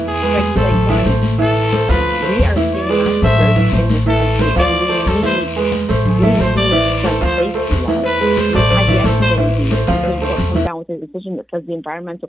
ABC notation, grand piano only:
X:1
M:4/4
L:1/8
Q:1/4=180
K:Am
V:1 name="Grand piano"
[E,Ee] [^G,^GB]2 [A,Ac]2 [E,Ee] [A,Ac]2 | [E,Ee]2 [A,Ac] [F,Ff]2 [A,Ac]2 [E,Ee]- | [E,Ee] [^G,^GB]2 [A,Ac]2 [E,Ee] [A,Ac]2 | [E,Ee]2 [A,Ac] [F,Ff]2 [A,Ac]2 [E,Ee]- |
[E,Ee] [^G,^GB]2 [A,Ac]2 [E,Ee] [A,Ac]2 | [E,Ee]2 [A,Ac] [F,Ff]2 [A,Ac]2 [E,Ee]- | [E,Ee] [^G,^GB]2 [A,Ac]2 [E,Ee] [A,Ac]2 | [E,Ee]2 [A,Ac] [F,Ff]2 [A,Ac]2 [E,Ee] |]